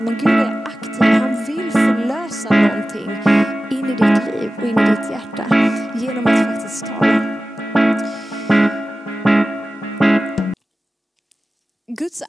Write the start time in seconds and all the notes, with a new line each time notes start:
0.25 A3 C#4 E4
1.01 A3 C#4 E4
1.74 A3 C#4 E4
2.50 G#3 C#4 E4
3.26 G#3 C#4 E4
4.01 G#3 C#4 E4
4.76 G#3 C#4 E4
5.51 A3 C#4 E4
6.25 A3 C#4 E4
7.01 A3 C#4 E4
7.75 A3 C#4 E4
8.49 G#3 C#4 E4
9.25 G#3 C#4 E4
10.00 G#3 C#4 E4
10.38 high tom